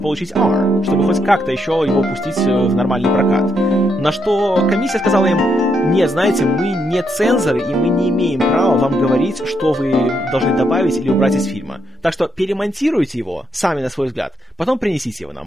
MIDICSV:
0, 0, Header, 1, 2, 480
1, 0, Start_track
1, 0, Tempo, 671141
1, 248, Time_signature, 4, 2, 24, 8
1, 9452, End_track
2, 0, Start_track
2, 0, Title_t, "Tine electric piano"
2, 0, Program_c, 0, 4
2, 14, Note_on_c, 0, 63, 31
2, 17, Note_on_c, 0, 65, 36
2, 75, Note_off_c, 0, 63, 0
2, 76, Note_off_c, 0, 65, 0
2, 252, Note_on_c, 0, 55, 104
2, 252, Note_on_c, 0, 60, 89
2, 253, Note_on_c, 0, 65, 80
2, 256, Note_on_c, 0, 63, 101
2, 258, Note_on_c, 0, 69, 102
2, 543, Note_off_c, 0, 55, 0
2, 543, Note_off_c, 0, 60, 0
2, 543, Note_off_c, 0, 65, 0
2, 544, Note_off_c, 0, 63, 0
2, 546, Note_off_c, 0, 69, 0
2, 623, Note_on_c, 0, 60, 73
2, 624, Note_on_c, 0, 55, 81
2, 625, Note_on_c, 0, 63, 74
2, 628, Note_on_c, 0, 65, 77
2, 628, Note_on_c, 0, 67, 92
2, 707, Note_off_c, 0, 60, 0
2, 708, Note_off_c, 0, 55, 0
2, 708, Note_off_c, 0, 63, 0
2, 710, Note_off_c, 0, 65, 0
2, 710, Note_off_c, 0, 67, 0
2, 723, Note_on_c, 0, 55, 66
2, 727, Note_on_c, 0, 60, 56
2, 728, Note_on_c, 0, 63, 59
2, 728, Note_on_c, 0, 69, 70
2, 730, Note_on_c, 0, 65, 60
2, 831, Note_off_c, 0, 55, 0
2, 834, Note_off_c, 0, 60, 0
2, 834, Note_off_c, 0, 63, 0
2, 834, Note_off_c, 0, 69, 0
2, 835, Note_off_c, 0, 65, 0
2, 859, Note_on_c, 0, 65, 27
2, 864, Note_on_c, 0, 69, 30
2, 877, Note_on_c, 0, 67, 63
2, 911, Note_off_c, 0, 65, 0
2, 913, Note_off_c, 0, 69, 0
2, 973, Note_off_c, 0, 67, 0
2, 973, Note_on_c, 0, 72, 68
2, 1099, Note_off_c, 0, 72, 0
2, 1120, Note_on_c, 0, 75, 73
2, 1214, Note_off_c, 0, 75, 0
2, 1214, Note_on_c, 0, 65, 26
2, 1218, Note_on_c, 0, 67, 31
2, 1224, Note_on_c, 0, 74, 75
2, 1274, Note_off_c, 0, 65, 0
2, 1277, Note_off_c, 0, 67, 0
2, 1342, Note_on_c, 0, 55, 79
2, 1342, Note_on_c, 0, 60, 81
2, 1344, Note_on_c, 0, 63, 79
2, 1345, Note_off_c, 0, 74, 0
2, 1345, Note_on_c, 0, 69, 82
2, 1347, Note_on_c, 0, 65, 73
2, 1357, Note_on_c, 0, 75, 69
2, 1426, Note_off_c, 0, 60, 0
2, 1427, Note_off_c, 0, 55, 0
2, 1427, Note_off_c, 0, 63, 0
2, 1428, Note_off_c, 0, 69, 0
2, 1429, Note_off_c, 0, 65, 0
2, 1450, Note_on_c, 0, 65, 25
2, 1453, Note_off_c, 0, 75, 0
2, 1454, Note_on_c, 0, 77, 102
2, 1455, Note_on_c, 0, 72, 29
2, 1513, Note_off_c, 0, 65, 0
2, 1515, Note_off_c, 0, 72, 0
2, 1580, Note_off_c, 0, 77, 0
2, 1597, Note_on_c, 0, 74, 78
2, 1692, Note_on_c, 0, 60, 67
2, 1692, Note_on_c, 0, 63, 64
2, 1693, Note_off_c, 0, 74, 0
2, 1693, Note_on_c, 0, 55, 71
2, 1694, Note_on_c, 0, 67, 81
2, 1697, Note_on_c, 0, 65, 66
2, 1699, Note_on_c, 0, 75, 90
2, 1822, Note_off_c, 0, 75, 0
2, 1833, Note_on_c, 0, 69, 78
2, 1894, Note_off_c, 0, 69, 0
2, 2083, Note_off_c, 0, 60, 0
2, 2084, Note_off_c, 0, 55, 0
2, 2084, Note_off_c, 0, 63, 0
2, 2084, Note_off_c, 0, 67, 0
2, 2086, Note_off_c, 0, 65, 0
2, 2174, Note_on_c, 0, 55, 102
2, 2175, Note_on_c, 0, 60, 82
2, 2177, Note_on_c, 0, 65, 88
2, 2178, Note_on_c, 0, 63, 99
2, 2178, Note_on_c, 0, 69, 107
2, 2463, Note_off_c, 0, 55, 0
2, 2464, Note_off_c, 0, 60, 0
2, 2465, Note_off_c, 0, 63, 0
2, 2465, Note_off_c, 0, 65, 0
2, 2465, Note_off_c, 0, 69, 0
2, 2548, Note_on_c, 0, 55, 68
2, 2549, Note_on_c, 0, 63, 64
2, 2549, Note_on_c, 0, 65, 68
2, 2550, Note_on_c, 0, 60, 62
2, 2551, Note_on_c, 0, 72, 83
2, 2629, Note_off_c, 0, 55, 0
2, 2630, Note_off_c, 0, 63, 0
2, 2630, Note_off_c, 0, 65, 0
2, 2631, Note_off_c, 0, 60, 0
2, 2631, Note_off_c, 0, 72, 0
2, 2650, Note_on_c, 0, 55, 67
2, 2650, Note_on_c, 0, 60, 56
2, 2653, Note_on_c, 0, 72, 68
2, 2655, Note_on_c, 0, 63, 54
2, 2655, Note_on_c, 0, 65, 59
2, 2754, Note_off_c, 0, 55, 0
2, 2755, Note_off_c, 0, 60, 0
2, 2756, Note_off_c, 0, 72, 0
2, 2757, Note_off_c, 0, 63, 0
2, 2757, Note_off_c, 0, 65, 0
2, 2781, Note_on_c, 0, 65, 22
2, 2787, Note_on_c, 0, 72, 28
2, 2788, Note_on_c, 0, 74, 67
2, 2832, Note_off_c, 0, 65, 0
2, 2835, Note_off_c, 0, 72, 0
2, 2888, Note_off_c, 0, 74, 0
2, 2889, Note_on_c, 0, 75, 75
2, 3017, Note_off_c, 0, 75, 0
2, 3021, Note_on_c, 0, 76, 75
2, 3124, Note_off_c, 0, 76, 0
2, 3129, Note_on_c, 0, 65, 27
2, 3136, Note_on_c, 0, 69, 29
2, 3140, Note_on_c, 0, 75, 86
2, 3192, Note_off_c, 0, 65, 0
2, 3195, Note_off_c, 0, 69, 0
2, 3260, Note_on_c, 0, 55, 85
2, 3261, Note_on_c, 0, 72, 83
2, 3262, Note_off_c, 0, 75, 0
2, 3262, Note_on_c, 0, 60, 74
2, 3262, Note_on_c, 0, 65, 81
2, 3263, Note_on_c, 0, 63, 85
2, 3264, Note_on_c, 0, 76, 79
2, 3345, Note_off_c, 0, 55, 0
2, 3346, Note_off_c, 0, 60, 0
2, 3346, Note_off_c, 0, 65, 0
2, 3346, Note_off_c, 0, 72, 0
2, 3347, Note_off_c, 0, 63, 0
2, 3366, Note_off_c, 0, 76, 0
2, 3367, Note_on_c, 0, 65, 25
2, 3372, Note_on_c, 0, 67, 25
2, 3372, Note_on_c, 0, 77, 101
2, 3431, Note_off_c, 0, 65, 0
2, 3433, Note_off_c, 0, 67, 0
2, 3498, Note_off_c, 0, 77, 0
2, 3498, Note_on_c, 0, 79, 94
2, 3603, Note_off_c, 0, 79, 0
2, 3605, Note_on_c, 0, 81, 92
2, 3610, Note_on_c, 0, 55, 68
2, 3610, Note_on_c, 0, 60, 69
2, 3611, Note_on_c, 0, 65, 64
2, 3612, Note_on_c, 0, 63, 70
2, 3613, Note_on_c, 0, 72, 87
2, 3683, Note_off_c, 0, 81, 0
2, 3698, Note_on_c, 0, 79, 82
2, 3770, Note_off_c, 0, 79, 0
2, 3774, Note_on_c, 0, 81, 84
2, 3840, Note_off_c, 0, 60, 0
2, 3844, Note_off_c, 0, 65, 0
2, 3848, Note_off_c, 0, 55, 0
2, 3848, Note_off_c, 0, 81, 0
2, 3848, Note_on_c, 0, 60, 72
2, 3849, Note_off_c, 0, 63, 0
2, 3850, Note_off_c, 0, 72, 0
2, 3851, Note_on_c, 0, 58, 76
2, 3851, Note_on_c, 0, 62, 71
2, 3852, Note_on_c, 0, 69, 92
2, 3852, Note_on_c, 0, 82, 106
2, 3853, Note_on_c, 0, 65, 76
2, 3978, Note_off_c, 0, 82, 0
2, 3999, Note_on_c, 0, 81, 86
2, 4093, Note_off_c, 0, 81, 0
2, 4107, Note_on_c, 0, 79, 84
2, 4226, Note_off_c, 0, 79, 0
2, 4237, Note_on_c, 0, 70, 58
2, 4327, Note_off_c, 0, 60, 0
2, 4328, Note_off_c, 0, 58, 0
2, 4328, Note_off_c, 0, 62, 0
2, 4329, Note_off_c, 0, 65, 0
2, 4329, Note_off_c, 0, 69, 0
2, 4330, Note_on_c, 0, 74, 84
2, 4332, Note_off_c, 0, 70, 0
2, 4456, Note_on_c, 0, 58, 66
2, 4456, Note_on_c, 0, 60, 68
2, 4457, Note_off_c, 0, 74, 0
2, 4458, Note_on_c, 0, 62, 67
2, 4459, Note_on_c, 0, 65, 66
2, 4459, Note_on_c, 0, 67, 89
2, 4478, Note_on_c, 0, 77, 75
2, 4543, Note_off_c, 0, 58, 0
2, 4543, Note_off_c, 0, 60, 0
2, 4544, Note_off_c, 0, 62, 0
2, 4545, Note_off_c, 0, 65, 0
2, 4545, Note_off_c, 0, 67, 0
2, 4564, Note_on_c, 0, 58, 66
2, 4566, Note_on_c, 0, 62, 55
2, 4566, Note_on_c, 0, 65, 61
2, 4567, Note_on_c, 0, 60, 62
2, 4568, Note_on_c, 0, 69, 75
2, 4573, Note_off_c, 0, 77, 0
2, 4573, Note_on_c, 0, 79, 82
2, 4671, Note_off_c, 0, 58, 0
2, 4672, Note_off_c, 0, 62, 0
2, 4672, Note_off_c, 0, 65, 0
2, 4673, Note_off_c, 0, 60, 0
2, 4673, Note_off_c, 0, 69, 0
2, 4696, Note_on_c, 0, 65, 27
2, 4698, Note_off_c, 0, 79, 0
2, 4702, Note_on_c, 0, 72, 30
2, 4708, Note_on_c, 0, 78, 87
2, 4749, Note_off_c, 0, 65, 0
2, 4752, Note_off_c, 0, 72, 0
2, 4808, Note_off_c, 0, 78, 0
2, 4817, Note_on_c, 0, 77, 78
2, 4940, Note_off_c, 0, 77, 0
2, 4957, Note_on_c, 0, 75, 86
2, 5050, Note_on_c, 0, 65, 25
2, 5052, Note_off_c, 0, 75, 0
2, 5053, Note_on_c, 0, 67, 31
2, 5055, Note_on_c, 0, 74, 86
2, 5112, Note_off_c, 0, 65, 0
2, 5114, Note_off_c, 0, 67, 0
2, 5172, Note_on_c, 0, 60, 81
2, 5174, Note_on_c, 0, 58, 91
2, 5174, Note_on_c, 0, 62, 82
2, 5174, Note_on_c, 0, 65, 73
2, 5175, Note_on_c, 0, 72, 88
2, 5179, Note_off_c, 0, 74, 0
2, 5261, Note_off_c, 0, 60, 0
2, 5262, Note_off_c, 0, 58, 0
2, 5262, Note_off_c, 0, 62, 0
2, 5262, Note_off_c, 0, 65, 0
2, 5262, Note_off_c, 0, 72, 0
2, 5283, Note_on_c, 0, 69, 92
2, 5288, Note_on_c, 0, 65, 25
2, 5351, Note_off_c, 0, 65, 0
2, 5413, Note_off_c, 0, 69, 0
2, 5429, Note_on_c, 0, 74, 85
2, 5529, Note_on_c, 0, 60, 74
2, 5530, Note_on_c, 0, 62, 71
2, 5531, Note_on_c, 0, 58, 77
2, 5532, Note_on_c, 0, 65, 70
2, 5535, Note_on_c, 0, 70, 79
2, 5875, Note_off_c, 0, 74, 0
2, 5921, Note_off_c, 0, 60, 0
2, 5922, Note_off_c, 0, 58, 0
2, 5922, Note_off_c, 0, 62, 0
2, 5923, Note_off_c, 0, 65, 0
2, 5924, Note_off_c, 0, 70, 0
2, 6008, Note_on_c, 0, 60, 94
2, 6010, Note_on_c, 0, 58, 117
2, 6010, Note_on_c, 0, 62, 98
2, 6013, Note_on_c, 0, 65, 96
2, 6014, Note_on_c, 0, 69, 127
2, 6299, Note_off_c, 0, 60, 0
2, 6300, Note_off_c, 0, 58, 0
2, 6301, Note_off_c, 0, 62, 0
2, 6302, Note_off_c, 0, 65, 0
2, 6302, Note_off_c, 0, 69, 0
2, 6378, Note_on_c, 0, 58, 72
2, 6378, Note_on_c, 0, 60, 69
2, 6378, Note_on_c, 0, 62, 67
2, 6380, Note_on_c, 0, 65, 72
2, 6383, Note_on_c, 0, 72, 80
2, 6464, Note_off_c, 0, 58, 0
2, 6464, Note_off_c, 0, 60, 0
2, 6464, Note_off_c, 0, 62, 0
2, 6465, Note_off_c, 0, 65, 0
2, 6466, Note_off_c, 0, 72, 0
2, 6487, Note_on_c, 0, 58, 60
2, 6488, Note_on_c, 0, 65, 54
2, 6489, Note_on_c, 0, 60, 69
2, 6490, Note_on_c, 0, 62, 55
2, 6491, Note_on_c, 0, 72, 69
2, 6496, Note_on_c, 0, 74, 78
2, 6592, Note_off_c, 0, 58, 0
2, 6593, Note_off_c, 0, 65, 0
2, 6594, Note_off_c, 0, 60, 0
2, 6594, Note_off_c, 0, 62, 0
2, 6594, Note_off_c, 0, 72, 0
2, 6620, Note_off_c, 0, 74, 0
2, 6626, Note_on_c, 0, 65, 28
2, 6627, Note_on_c, 0, 69, 30
2, 6674, Note_off_c, 0, 65, 0
2, 6674, Note_off_c, 0, 69, 0
2, 6721, Note_on_c, 0, 69, 77
2, 6852, Note_off_c, 0, 69, 0
2, 6865, Note_on_c, 0, 72, 83
2, 6966, Note_off_c, 0, 72, 0
2, 6966, Note_on_c, 0, 74, 88
2, 6977, Note_on_c, 0, 65, 30
2, 6977, Note_on_c, 0, 72, 28
2, 7035, Note_off_c, 0, 65, 0
2, 7035, Note_off_c, 0, 72, 0
2, 7095, Note_off_c, 0, 74, 0
2, 7100, Note_on_c, 0, 58, 88
2, 7100, Note_on_c, 0, 62, 77
2, 7102, Note_on_c, 0, 60, 83
2, 7102, Note_on_c, 0, 65, 81
2, 7103, Note_on_c, 0, 67, 92
2, 7106, Note_on_c, 0, 75, 80
2, 7185, Note_off_c, 0, 58, 0
2, 7185, Note_off_c, 0, 62, 0
2, 7186, Note_off_c, 0, 60, 0
2, 7186, Note_off_c, 0, 65, 0
2, 7186, Note_off_c, 0, 67, 0
2, 7204, Note_on_c, 0, 65, 27
2, 7206, Note_off_c, 0, 75, 0
2, 7210, Note_on_c, 0, 69, 28
2, 7216, Note_on_c, 0, 77, 105
2, 7269, Note_off_c, 0, 65, 0
2, 7272, Note_off_c, 0, 69, 0
2, 7340, Note_off_c, 0, 77, 0
2, 7347, Note_on_c, 0, 78, 90
2, 7442, Note_on_c, 0, 58, 74
2, 7442, Note_on_c, 0, 60, 69
2, 7443, Note_on_c, 0, 62, 64
2, 7446, Note_on_c, 0, 65, 78
2, 7447, Note_off_c, 0, 78, 0
2, 7448, Note_on_c, 0, 69, 88
2, 7451, Note_on_c, 0, 79, 82
2, 7593, Note_off_c, 0, 79, 0
2, 7838, Note_off_c, 0, 58, 0
2, 7838, Note_off_c, 0, 60, 0
2, 7838, Note_off_c, 0, 62, 0
2, 7840, Note_off_c, 0, 65, 0
2, 7841, Note_off_c, 0, 69, 0
2, 7926, Note_on_c, 0, 55, 79
2, 7926, Note_on_c, 0, 63, 64
2, 7927, Note_on_c, 0, 69, 81
2, 7928, Note_on_c, 0, 60, 69
2, 7928, Note_on_c, 0, 62, 62
2, 8149, Note_off_c, 0, 55, 0
2, 8149, Note_off_c, 0, 63, 0
2, 8150, Note_off_c, 0, 60, 0
2, 8150, Note_off_c, 0, 62, 0
2, 8150, Note_off_c, 0, 69, 0
2, 9452, End_track
0, 0, End_of_file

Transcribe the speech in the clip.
получить R, чтобы хоть как-то еще его пустить в нормальный прокат. На что комиссия сказала им, нет, знаете, мы не цензоры, и мы не имеем права вам говорить, что вы должны добавить или убрать из фильма. Так что перемонтируйте его, сами на свой взгляд, потом принесите его нам.